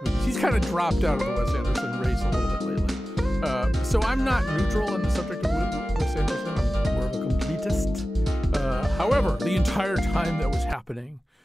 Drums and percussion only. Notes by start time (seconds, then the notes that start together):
0.06 kick, closed hi-hat, crash, tambourine
0.23 closed hi-hat
0.34 closed hi-hat, tambourine
0.51 kick, closed hi-hat
0.63 snare, clap, closed hi-hat, tambourine
0.80 closed hi-hat
0.91 kick, open hi-hat, tambourine
1.08 closed hi-hat
1.19 closed hi-hat, tambourine
1.36 closed hi-hat
1.47 kick, snare, closed hi-hat, tambourine
1.65 closed hi-hat
1.75 snare, clap, closed hi-hat, tambourine
1.93 closed hi-hat
2.04 kick, open hi-hat
2.21 closed hi-hat
2.32 kick, closed hi-hat, tambourine
2.50 closed hi-hat
2.60 closed hi-hat, tambourine
2.78 kick, closed hi-hat
2.89 snare, clap, closed hi-hat, tambourine
3.06 closed hi-hat
3.17 kick, open hi-hat, tambourine
3.34 closed hi-hat
3.46 closed hi-hat, tambourine
3.63 closed hi-hat
3.74 kick, snare, closed hi-hat, tambourine
3.91 kick, closed hi-hat
4.02 snare, clap, closed hi-hat, tambourine
4.19 closed hi-hat
4.30 kick, open hi-hat
4.48 closed hi-hat
4.59 kick, closed hi-hat, tambourine
4.76 closed hi-hat
4.87 closed hi-hat, tambourine
5.04 kick, closed hi-hat
5.15 snare, clap, closed hi-hat, tambourine
5.32 closed hi-hat
5.43 kick, open hi-hat, tambourine
5.61 closed hi-hat
5.72 closed hi-hat, tambourine
5.89 closed hi-hat
6.00 kick, snare, closed hi-hat, tambourine
6.17 closed hi-hat
6.28 snare, clap, closed hi-hat, tambourine
6.45 closed hi-hat
6.56 kick, open hi-hat
6.74 closed hi-hat
6.85 kick, closed hi-hat, tambourine
7.02 closed hi-hat
7.13 closed hi-hat, tambourine
7.30 kick, closed hi-hat
7.41 snare, clap, closed hi-hat, tambourine
7.59 closed hi-hat
7.70 kick, closed hi-hat, tambourine
7.87 closed hi-hat
7.98 closed hi-hat, tambourine
8.15 closed hi-hat
8.26 kick, snare, closed hi-hat, tambourine
8.43 kick, closed hi-hat
8.54 snare, clap, closed hi-hat, tambourine
8.72 closed hi-hat
8.83 kick, open hi-hat
9.00 closed hi-hat
9.11 kick, closed hi-hat, tambourine
9.29 closed hi-hat
9.40 closed hi-hat, tambourine
9.57 kick, closed hi-hat
9.68 snare, clap, closed hi-hat, tambourine
9.85 closed hi-hat
9.96 kick, open hi-hat, tambourine
10.14 closed hi-hat
10.25 closed hi-hat, tambourine
10.42 closed hi-hat
10.53 kick, snare, closed hi-hat, tambourine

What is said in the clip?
movies. He's kind of dropped out of the wes anderson race a little bit lately. Uh, so i'm not neutral on the subject of w- w- wes anderson. I'm more of a completist. Uh, however the entire time that was happening